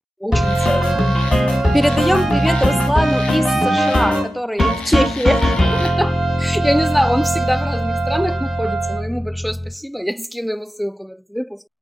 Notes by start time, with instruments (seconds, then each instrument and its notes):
0.32 fingered electric bass F1, harmonica C5, accordion C5 F5, bombo low, bombo rim, cowbell, long guiro
0.65 clean electric guitar F4 G#4 C5, bombo rim, cowbell, high conga, short guiro
0.81 harmonica C5, accordion C#5 F5, bombo rim, short guiro
0.98 fingered electric bass C2, bombo rim, cowbell, low conga, long guiro
1.15 clean electric guitar F4 G#4 C5
1.31 fingered electric bass C2, clean electric guitar F4 G#4 C5, harmonica G#4, accordion C5 D#5, bombo low, bombo rim, cowbell, high conga, short guiro
1.48 harmonica C5, accordion C#5 F5, bombo rim, short guiro
1.63 fingered electric bass F1, harmonica F5, accordion F5 G#5, bombo low, bombo rim, cowbell, low conga, long guiro
1.81 harmonica C5, accordion C#5 F5
1.97 clean electric guitar F4 G#4 C5, harmonica C5, accordion C5 F5, bombo rim, cowbell, high conga, short guiro
2.14 harmonica D#5, accordion F5 G#5, bombo rim, high conga, short guiro
2.30 fingered electric bass C2, accordion F5 G#5, harmonica F5, bombo rim, cowbell, low conga, long guiro
2.46 clean electric guitar F4 G#4 C5, harmonica F5, accordion G5 A#5
2.62 fingered electric bass C2, clean electric guitar F4 G#4 C5, harmonica F5, accordion F5 G#5, bombo low, bombo rim, cowbell, high conga, low conga, low timbale, short guiro
2.80 bombo rim, short guiro
2.95 fingered electric bass C2, harmonica D#5, accordion D#5 G5, bombo low, bombo rim, cowbell, long guiro
3.28 clean electric guitar D#4 G4 C5, bombo rim, cowbell, high conga, short guiro
3.45 accordion D#5 G5, harmonica D#5, bombo rim, short guiro
3.61 fingered electric bass G2, bombo rim, cowbell, low conga, long guiro
3.76 clean electric guitar D#4 G4 C5
3.93 fingered electric bass G2, clean electric guitar D#4 G4 C5, harmonica A#4, accordion C5 D#5, bombo low, bombo rim, cowbell, high conga, short guiro
4.11 accordion C#5 F5, bombo rim, short guiro
4.15 harmonica C5
4.59 fingered electric bass A#1, clean electric guitar C#4 F4 A#4, harmonica C#5, accordion C#5 F5 A#5, bombo low, high conga, high timbale, long guiro
4.93 fingered electric bass A#1, clean electric guitar C#4 F4 A#4, harmonica C#5, accordion C#5 F5 A#5, bombo low, high conga, high timbale, long guiro
5.25 fingered electric bass A#1, clean electric guitar C#4 F4 A#4, harmonica C#5, accordion C#5 F5 A#5, bombo low, high conga, high timbale, long guiro
5.42 fingered electric bass A#1, clean electric guitar C#4 F4 A#4, accordion C#5 F5 A#5, harmonica C#5, bombo low, high conga, high timbale, long guiro
5.57 fingered electric bass F1, clean electric guitar F4 G#4 C5, accordion F5, bombo low, low conga, low timbale
5.61 harmonica C5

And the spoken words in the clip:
очень ценно. Передаем привет Руслану из США, который в Чехии. Я не знаю, он всегда в разных странах находится, но ему большое спасибо. Я скину ему ссылку на этот выпуск.